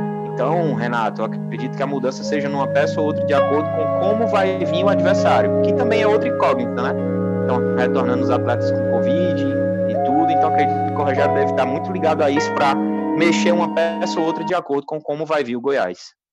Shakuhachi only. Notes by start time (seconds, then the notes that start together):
2.22 C#5
3.42 E5 F#5
4.60 D#5
5.77 C#5
6.99 B4
8.18 C#5
9.95 F#5
11.16 E5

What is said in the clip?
Então, Renato, eu acredito que a mudança seja numa peça ou outra de acordo com como vai vir o adversário, que também é outra incógnita, né? Então, retornando os atletas com Covid e tudo, então acredito que o Rogério deve estar muito ligado a isso para mexer uma peça ou outra de acordo com como vai vir o Goiás.